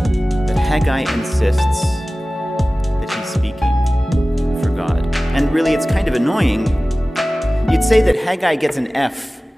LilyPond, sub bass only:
\new Staff \with { instrumentName = "Sub bass" } { \clef bass \time 4/4 \key fis \minor \tempo 4 = 59 fis,,4 cis,16 cis,8 r8. fis,,8 r8 b,,8 | e,,8 r16 e,,8. d,,16 d,,16 r16 e,,16 e,,8 r16 gis,,16 a,,8 | }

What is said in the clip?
that Haggai insists that he's speaking for God. And really, it's kind of annoying. You'd say that Haggai gets an F